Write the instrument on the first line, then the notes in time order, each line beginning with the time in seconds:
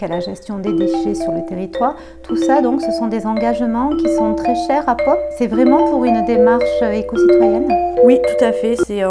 marimba
0.13 C5
0.67 E4
0.81 C5
0.94 G5
1.20 E5
1.75 C5
2.29 E4
2.42 C5
2.56 G5
2.83 E5
3.37 D5
3.92 E4
4.05 D5
4.18 A5
4.45 F5
4.99 D5
5.53 E4
5.66 D5
5.79 A5
6.07 F5
6.34 B4
6.61 D5
7.15 F4
7.29 D5
7.42 G5
7.70 F5
7.97 B4
8.24 D5
8.79 F4